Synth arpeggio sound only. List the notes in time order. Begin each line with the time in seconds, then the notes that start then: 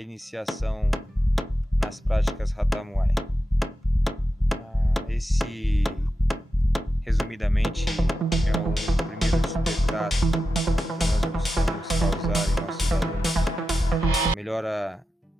7.65 E3
7.87 E3
7.99 E3
8.21 E3
8.32 E3
8.54 E3
8.66 E3
8.88 E3
8.99 E3
9.22 E3
9.33 E3
9.55 E3
9.66 E3
9.89 E3
10.00 E3
10.22 E3
10.33 E3
10.56 E3
10.67 E3
10.90 E3
11.01 E3
11.23 E3
11.34 E3
11.57 E3
11.68 E3
11.90 E3
12.01 E3
12.24 E3
12.35 E3
12.57 E3
12.69 E3
12.91 E3
13.02 E3
13.24 E3
13.36 E3
13.58 E3
13.69 E3
13.92 E3
14.03 E3
14.25 E3